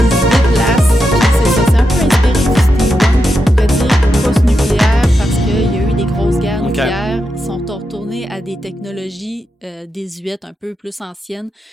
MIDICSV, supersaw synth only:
0, 0, Header, 1, 2, 480
1, 0, Start_track
1, 0, Key_signature, -5, "minor"
1, 0, Tempo, 447761
1, 1796, Time_signature, 4, 2, 24, 8
1, 11230, End_track
2, 0, Start_track
2, 0, Title_t, "Supersaw synth"
2, 0, Program_c, 0, 81
2, 113, Note_on_c, 0, 73, 92
2, 204, Note_off_c, 0, 73, 0
2, 236, Note_on_c, 0, 70, 64
2, 325, Note_off_c, 0, 70, 0
2, 352, Note_on_c, 0, 73, 91
2, 443, Note_off_c, 0, 73, 0
2, 473, Note_on_c, 0, 70, 65
2, 564, Note_off_c, 0, 70, 0
2, 593, Note_on_c, 0, 70, 64
2, 684, Note_off_c, 0, 70, 0
2, 713, Note_on_c, 0, 70, 63
2, 804, Note_off_c, 0, 70, 0
2, 837, Note_on_c, 0, 75, 89
2, 926, Note_off_c, 0, 75, 0
2, 955, Note_on_c, 0, 70, 61
2, 1045, Note_off_c, 0, 70, 0
2, 1076, Note_on_c, 0, 73, 91
2, 1165, Note_off_c, 0, 73, 0
2, 1193, Note_on_c, 0, 70, 62
2, 1283, Note_off_c, 0, 70, 0
2, 1312, Note_on_c, 0, 73, 89
2, 1403, Note_off_c, 0, 73, 0
2, 1432, Note_on_c, 0, 70, 61
2, 1523, Note_off_c, 0, 70, 0
2, 1553, Note_on_c, 0, 72, 88
2, 1643, Note_off_c, 0, 72, 0
2, 1673, Note_on_c, 0, 70, 65
2, 1764, Note_off_c, 0, 70, 0
2, 11230, End_track
0, 0, End_of_file